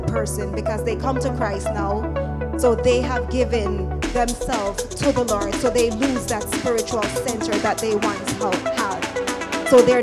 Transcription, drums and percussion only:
4.03 snare soft
4.03 shaker soft
4.16 shaker soft
4.28 open hi-hat medium
4.28 shaker medium
4.41 shaker soft
4.53 snare soft
4.53 shaker soft
4.66 shaker soft
4.78 cross-stick soft
4.78 open hi-hat loud
4.78 shaker medium
4.91 shaker soft
5.03 snare soft
5.03 shaker soft
5.16 shaker soft
5.28 open hi-hat loud
5.28 shaker medium
5.41 shaker soft
5.53 snare medium
5.53 shaker soft
5.66 cross-stick soft
5.66 shaker soft
5.78 open hi-hat loud
5.78 shaker medium
5.91 shaker soft
6.03 snare medium
6.03 shaker soft
6.16 shaker soft
6.28 open hi-hat medium
6.28 shaker medium
6.41 shaker soft
6.53 cross-stick soft
6.53 snare medium
6.53 shaker soft
6.66 shaker soft
6.78 open hi-hat loud
6.78 shaker medium
6.91 shaker soft
7.03 snare medium
7.03 shaker soft
7.16 open hi-hat medium
7.16 shaker soft
7.28 open hi-hat loud
7.28 shaker medium
7.41 cross-stick soft
7.41 shaker soft
7.53 snare medium
7.53 shaker soft
7.66 shaker soft
7.78 open hi-hat loud
7.78 shaker medium
7.91 shaker soft
8.03 snare medium
8.03 shaker soft
8.16 shaker soft
8.28 snare medium
8.28 open hi-hat loud
8.28 shaker medium
8.41 shaker soft
8.53 snare medium
8.53 shaker soft
8.66 shaker soft
8.78 snare medium
8.78 open hi-hat loud
8.78 shaker medium
8.91 shaker soft
9.03 snare medium
9.03 shaker soft
9.16 shaker soft
9.28 snare medium
9.28 open hi-hat loud
9.28 shaker medium
9.41 shaker soft
9.53 snare medium
9.53 shaker soft
9.66 shaker soft
9.78 snare medium
9.78 open hi-hat loud
9.78 shaker medium
9.91 shaker soft

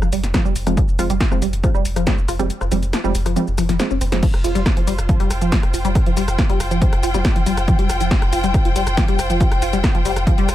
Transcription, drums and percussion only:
0.02 cross-stick medium
0.02 shaker soft
0.12 open hi-hat loud
0.12 shaker medium
0.24 snare soft
0.24 closed hi-hat medium
0.24 shaker soft
0.34 kick loud
0.34 cross-stick medium
0.34 snare loud
0.34 closed hi-hat medium
0.34 shaker soft
0.45 shaker soft
0.56 open hi-hat loud
0.56 shaker medium
0.67 cross-stick medium
0.67 closed hi-hat medium
0.67 shaker soft
0.77 kick loud
0.77 closed hi-hat medium
0.77 shaker soft
0.88 shaker soft
0.99 cross-stick medium
0.99 open hi-hat loud
0.99 shaker medium
1.10 closed hi-hat medium
1.10 shaker soft
1.20 kick loud
1.20 snare loud
1.20 closed hi-hat medium
1.20 shaker soft
1.32 cross-stick medium
1.32 shaker soft
1.42 open hi-hat loud
1.42 shaker medium
1.53 closed hi-hat medium
1.53 shaker soft
1.64 kick loud
1.64 cross-stick medium
1.64 closed hi-hat medium
1.64 shaker soft
1.75 shaker soft
1.85 open hi-hat loud
1.85 shaker medium
1.96 cross-stick medium
1.96 closed hi-hat medium
1.96 shaker soft
2.07 kick loud
2.07 snare loud
2.07 closed hi-hat medium
2.07 shaker soft
2.18 shaker soft
2.28 cross-stick medium
2.28 open hi-hat loud
2.28 shaker medium
2.40 closed hi-hat medium
2.40 shaker soft
2.50 closed hi-hat medium
2.50 shaker soft
2.61 cross-stick medium
2.61 shaker soft
2.72 open hi-hat loud
2.72 shaker medium
2.83 closed hi-hat medium
2.83 shaker soft
2.93 cross-stick medium
2.93 snare loud
2.93 closed hi-hat medium
2.93 shaker soft
3.04 shaker soft
3.15 open hi-hat loud
3.15 shaker medium
3.26 cross-stick medium
3.26 closed hi-hat medium
3.26 shaker soft
3.36 closed hi-hat medium
3.36 shaker soft
3.47 shaker soft
3.58 cross-stick medium
3.58 open hi-hat loud
3.58 shaker medium
3.69 snare soft
3.69 closed hi-hat medium
3.69 shaker soft
3.80 snare loud
3.80 closed hi-hat medium
3.80 shaker soft
3.91 shaker soft
4.01 open hi-hat loud
4.01 shaker medium
4.12 snare medium
4.12 closed hi-hat medium
4.12 shaker soft
4.23 kick loud
4.23 closed hi-hat medium
4.23 crash loud
4.23 shaker soft
4.34 cross-stick medium
4.34 closed hi-hat medium
4.44 open hi-hat loud
4.44 shaker medium
4.55 closed hi-hat medium
4.55 shaker soft
4.66 kick loud
4.66 cross-stick medium
4.66 snare loud
4.66 closed hi-hat soft
4.66 shaker soft
4.77 closed hi-hat medium
4.87 open hi-hat loud
4.87 shaker medium
4.98 cross-stick medium
4.98 closed hi-hat medium
4.98 shaker soft
5.09 kick loud
5.09 closed hi-hat medium
5.09 shaker soft
5.20 closed hi-hat medium
5.31 cross-stick medium
5.31 open hi-hat loud
5.31 shaker medium
5.42 closed hi-hat medium
5.42 shaker soft
5.52 kick loud
5.52 snare loud
5.52 closed hi-hat medium
5.52 shaker soft
5.63 cross-stick medium
5.63 closed hi-hat medium
5.74 open hi-hat loud
5.74 shaker medium
5.85 closed hi-hat medium
5.85 shaker soft
5.95 kick loud
5.95 cross-stick medium
5.95 closed hi-hat medium
5.95 shaker soft
6.06 closed hi-hat medium
6.17 open hi-hat loud
6.17 shaker medium
6.28 cross-stick medium
6.28 closed hi-hat medium
6.28 shaker soft
6.38 kick loud
6.38 snare loud
6.38 closed hi-hat soft
6.38 shaker soft
6.50 closed hi-hat medium
6.60 cross-stick medium
6.60 open hi-hat loud
6.60 shaker medium
6.71 closed hi-hat medium
6.71 shaker soft
6.82 kick loud
6.82 closed hi-hat medium
6.82 shaker soft
6.93 cross-stick medium
6.93 closed hi-hat medium
7.03 open hi-hat loud
7.03 shaker medium
7.14 snare soft
7.14 closed hi-hat medium
7.14 shaker soft
7.25 kick loud
7.25 cross-stick medium
7.25 snare loud
7.25 closed hi-hat medium
7.25 shaker soft
7.36 closed hi-hat medium
7.46 open hi-hat loud
7.46 shaker medium
7.57 cross-stick medium
7.57 closed hi-hat medium
7.57 shaker soft
7.68 kick loud
7.68 closed hi-hat medium
7.68 shaker soft
7.79 closed hi-hat medium
7.89 cross-stick medium
7.89 open hi-hat loud
7.89 shaker medium
8.00 closed hi-hat medium
8.00 shaker soft
8.11 kick loud
8.11 snare loud
8.11 closed hi-hat soft
8.11 shaker soft
8.22 cross-stick medium
8.22 closed hi-hat medium
8.33 open hi-hat loud
8.33 shaker medium
8.44 closed hi-hat medium
8.44 shaker soft
8.54 kick loud
8.54 cross-stick medium
8.54 closed hi-hat medium
8.54 shaker soft
8.65 closed hi-hat medium
8.76 open hi-hat loud
8.76 shaker medium
8.87 cross-stick medium
8.87 closed hi-hat medium
8.87 shaker soft
8.97 kick loud
8.97 snare loud
8.97 closed hi-hat medium
8.97 shaker soft
9.08 closed hi-hat medium
9.19 cross-stick medium
9.19 open hi-hat loud
9.19 shaker medium
9.30 closed hi-hat medium
9.30 shaker soft
9.40 kick loud
9.40 closed hi-hat medium
9.40 shaker soft
9.52 cross-stick medium
9.52 closed hi-hat medium
9.62 open hi-hat loud
9.62 shaker medium
9.73 closed hi-hat medium
9.73 shaker soft
9.84 kick loud
9.84 cross-stick medium
9.84 snare loud
9.84 closed hi-hat soft
9.84 shaker soft
9.95 closed hi-hat medium
10.05 open hi-hat loud
10.05 shaker medium
10.16 cross-stick medium
10.16 closed hi-hat medium
10.16 shaker soft
10.27 kick loud
10.27 closed hi-hat medium
10.27 shaker soft
10.38 closed hi-hat medium
10.49 cross-stick medium
10.49 open hi-hat loud
10.49 shaker medium

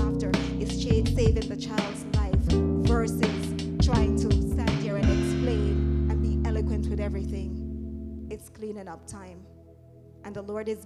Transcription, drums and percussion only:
0.34 snare loud
0.34 closed hi-hat medium
0.70 closed hi-hat medium
0.91 kick loud
1.06 closed hi-hat medium
1.26 kick medium
1.42 closed hi-hat medium
1.78 snare loud
1.78 closed hi-hat loud
2.14 kick medium
2.14 closed hi-hat medium
2.33 kick medium
2.50 closed hi-hat medium
2.85 kick medium
2.85 closed hi-hat medium
3.23 snare loud
3.23 closed hi-hat medium
3.43 closed hi-hat soft
3.59 closed hi-hat medium
3.80 kick medium
3.93 kick medium
3.93 closed hi-hat medium
4.31 kick medium
4.31 closed hi-hat medium
4.67 snare loud
4.67 closed hi-hat medium
5.03 kick medium
5.03 crash medium

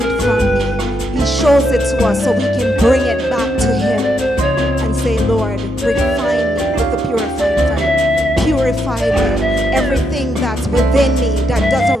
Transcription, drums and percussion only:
0.00 shaker soft
0.19 kick soft
0.19 cross-stick medium
0.19 snare soft
0.19 shaker medium
0.39 kick medium
0.39 snare soft
0.39 shaker medium
0.59 snare soft
0.59 shaker soft
0.79 cross-stick medium
0.79 snare soft
0.79 shaker soft
0.99 kick soft
0.99 snare soft
0.99 shaker medium
1.18 kick medium
1.18 snare soft
1.18 shaker medium
1.39 cross-stick medium
1.39 snare soft
1.39 shaker soft
1.58 snare soft
1.58 shaker soft
1.79 kick soft
1.79 snare soft
1.79 shaker medium
1.99 kick medium
1.99 cross-stick medium
1.99 snare soft
1.99 shaker medium
2.19 snare soft
2.19 shaker soft
2.38 snare soft
2.58 kick soft
2.58 snare soft
2.58 shaker medium
2.78 kick medium
2.78 cross-stick soft
2.78 snare soft
2.78 shaker medium
2.98 snare soft
2.98 shaker soft
3.18 snare soft
3.38 kick soft
3.38 cross-stick soft
3.38 snare soft
3.38 shaker medium
3.58 kick medium
3.58 snare soft
3.58 shaker medium
3.78 snare soft
3.78 shaker soft
3.98 cross-stick medium
3.98 snare soft
3.98 shaker soft
4.17 kick soft
4.17 snare soft
4.17 shaker medium
4.37 kick medium
4.37 snare soft
4.37 shaker medium
4.57 cross-stick medium
4.57 snare soft
4.57 shaker soft
4.78 snare soft
4.78 shaker medium
4.97 kick soft
4.97 snare soft
4.97 shaker medium
5.17 kick medium
5.17 cross-stick medium
5.17 snare soft
5.17 shaker medium
5.37 snare soft
5.37 shaker soft
5.57 snare soft
5.77 kick soft
5.77 snare soft
5.77 shaker medium
5.97 kick medium
5.97 cross-stick medium
5.97 snare soft
5.97 shaker medium
6.17 snare soft
6.17 shaker soft
6.37 snare soft
6.57 kick soft
6.57 cross-stick medium
6.57 snare soft
6.57 shaker medium
6.77 kick medium
6.77 snare soft
6.77 shaker medium
6.97 snare soft
6.97 shaker soft
7.17 cross-stick medium
7.17 snare soft
7.17 shaker soft
7.37 kick soft
7.37 snare soft
7.37 shaker medium
7.57 kick medium
7.57 snare soft
7.57 shaker medium
7.77 cross-stick medium
7.77 snare soft
7.77 shaker soft
7.97 snare soft
7.97 shaker soft
8.17 kick soft
8.17 snare soft
8.17 shaker medium
8.37 kick medium
8.37 cross-stick medium
8.37 snare soft
8.37 shaker medium
8.57 snare soft
8.57 shaker soft
8.77 snare soft
8.77 shaker soft
8.96 kick soft
8.96 snare soft
8.96 shaker medium
9.16 kick medium
9.16 cross-stick medium
9.16 snare soft
9.16 shaker medium
9.36 snare soft
9.36 shaker soft
9.56 snare soft
9.56 shaker soft
9.76 kick soft
9.76 cross-stick medium
9.76 snare soft
9.76 shaker medium
9.95 kick medium
9.95 snare soft
9.95 shaker medium
10.16 snare soft
10.16 shaker soft
10.35 cross-stick medium
10.35 snare soft
10.35 shaker medium
10.56 kick soft
10.56 snare soft
10.56 shaker medium
10.76 kick medium
10.76 snare soft
10.76 shaker medium
10.96 cross-stick medium
10.96 snare soft
10.96 shaker soft
11.16 snare soft
11.16 shaker medium
11.36 kick soft
11.36 snare soft
11.36 shaker medium
11.56 kick medium
11.56 cross-stick medium
11.56 snare soft
11.56 shaker medium
11.76 snare soft
11.76 shaker soft

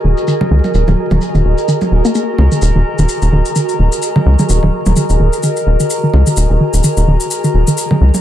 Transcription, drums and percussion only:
0.17 shaker soft
0.28 shaker soft
0.41 mid tom medium
0.41 high tom medium
0.64 high tom soft
0.64 shaker soft
0.74 shaker soft
0.88 high tom soft
0.88 shaker soft
1.11 high tom medium
1.11 shaker soft
1.21 shaker soft
1.35 shaker soft
1.58 shaker soft
1.68 shaker soft
1.81 high tom soft
1.81 shaker soft
2.05 shaker soft
2.15 shaker soft
2.38 mid tom medium
2.52 shaker soft
2.62 shaker soft
2.99 shaker soft
3.09 shaker soft
3.22 shaker soft
3.45 shaker soft
3.56 shaker soft
3.69 shaker soft
3.92 shaker soft
4.02 shaker soft
4.16 mid tom medium
4.16 high tom medium
4.39 high tom soft
4.39 shaker soft
4.49 shaker soft
4.63 high tom soft
4.86 high tom medium
4.86 shaker soft
4.96 shaker soft
5.10 shaker soft
5.33 shaker soft
5.43 shaker soft
5.56 shaker soft
5.80 shaker soft
5.90 shaker soft
6.14 mid tom medium
6.27 shaker soft
6.37 shaker soft
6.74 shaker soft
6.84 shaker soft
6.97 shaker soft
7.20 shaker soft
7.31 shaker soft
7.44 shaker soft
7.67 shaker soft
7.78 shaker medium
7.91 mid tom medium
7.91 high tom medium
8.14 high tom soft
8.14 shaker soft

